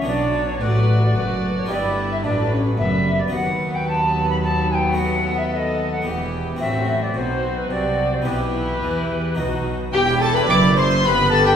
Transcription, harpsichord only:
X:1
M:3/4
L:1/16
Q:1/4=110
K:Glyd
V:1 name="Harpsichord"
[B,DF]12 | [B,DG]12 | [K:Em] [B,F]12 | [A,B,F]8 [B,E]4 |
[CF]12 | [B,EG]8 [B,^DF]4 | z G B G e f e B E B G B |]
V:2 name="Harpsichord" clef=bass
B,,4 A,,4 F,,4 | G,,4 A,,4 F,,4 | [K:Em] ^D,,12- | ^D,,8 E,,4 |
A,,4 B,,4 C,4 | B,,4 E,4 B,,4 | E,,4 F,,4 G,,4 |]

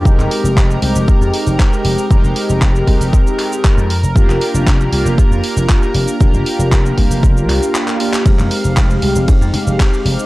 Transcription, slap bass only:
X:1
M:4/4
L:1/16
Q:1/4=117
K:Fdor
V:1 name="Slap bass" clef=bass
F,,, F,,, z F,,,3 C,, F,,, z F,, z F,,, z2 F,,, z | F,,, F,,, z F,,,3 C,, F,,, z4 z F,,2 F,,, | F,,, F,,, z F,,,3 C,, F,,, z F,, z F,,, z2 F,,, z | F,,, F,,, z F,,,3 C,, F,,,3 C,, z4 z |
F,,, F,,, z F,,,3 C,, F,,, z F,, z F,,, z2 F,,, z |]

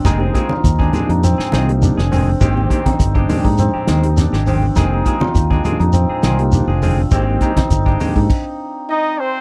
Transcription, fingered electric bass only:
X:1
M:4/4
L:1/16
Q:1/4=102
K:Fdor
V:1 name="Fingered electric bass" clef=bass
F,,,2 z2 E,,2 z F,,2 z C,,3 F,,,3 | A,,,2 z2 G,,,2 z A,,2 z E,,3 A,,,3 | F,,,2 z2 E,,2 z F,,2 z C,,3 F,,,3 | A,,,2 z2 G,,,2 z A,, z8 |]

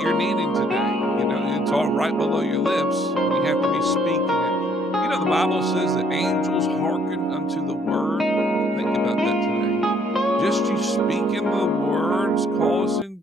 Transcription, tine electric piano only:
X:1
M:4/4
L:1/16
Q:"Swing 16ths" 1/4=92
K:Ebm
V:1 name="Tine electric piano"
[A,B,DFB]3 [A,B,DFB]3 [A,B,DFB]4 [A,B,DFB]3 [A,B,DFA]3 | [G,DEFB]3 [G,DEFB]3 [G,DEFB]8- [G,DEFB]2 | [G,DEBf]3 [G,DEBf]3 [G,DEBf]8- [G,DEBf]2 | [A,B,DFB]3 [A,B,DFB]3 [A,B,DFB]8- [A,B,DFB]2 |
[A,B,DFB]3 [A,B,DFB]3 [A,B,DFB]4 [A,B,DFB]3 [A,B,DFA]3 |]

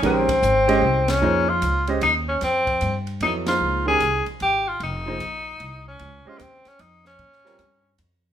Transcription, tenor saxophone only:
X:1
M:3/4
L:1/16
Q:"Swing" 1/4=151
K:Bbdor
V:1 name="Tenor saxophone"
C8- C2 D2- | D2 F4 z2 E2 D2 | C4- C3/2 z2 z/2 E2 F2- | F2 A4 z2 G2 F2 |
E8- E2 D2- | D2 F3/2 B,/2 C2 D2 E2 D2- | D8 z4 |]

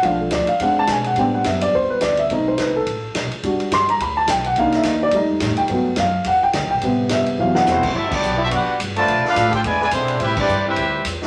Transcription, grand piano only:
X:1
M:4/4
L:1/16
Q:"Swing" 1/4=212
K:G
V:1 name="Grand piano"
=f2 A2 d2 f2 ^f2 a2 ^g2 f2 | g2 f2 e2 d2 c2 B2 d2 e2 | ^d2 c2 B2 A6 z4 | z4 c'2 _b2 =b2 a2 g2 f2 |
=f2 e2 _e2 d2 e2 z4 g2- | g4 =f4 ^f2 g4 g2- | g4 e4 =f2 ^f4- f z | z16 |
z16 | z16 |]
V:2 name="Grand piano"
[=F,A,D]6 z2 [^G,CD]8 | [G,B,CD]16 | [A,C^D]6 z8 z2 | [G,DF]6 z8 z2 |
[_B,D_E]8 [G,A,E]8 | [F,A,B,]2 z12 z2 | [C,G,B,]8 [C,E,F,B,]6 z2 | z16 |
z16 | z16 |]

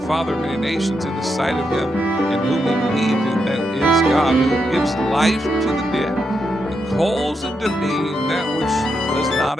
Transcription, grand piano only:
X:1
M:2/4
L:1/8
Q:1/4=126
K:Em
V:1 name="Grand piano"
E,, [G,EB]2 [G,EB] | F,, [F,^DA] E,, [G,EB] | G,, [G,DB]2 [G,DB] | A,, [F,Cc] G,, [G,DB] |
[K:G] E,, [G,EB] D,, [F,FB] | C,, [A,EA] D,, [A,DF] | B,,, [G,DG] C,, [G,EA] | D,, [G,DB] D,, [F,DA] |
(3G,, D, G, (3D B D | (3D,, A,, F, (3D c D |]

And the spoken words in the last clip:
father of many nations in the sight of him in whom he believed, and that is God, who gives life to the dead and calls into being that which does not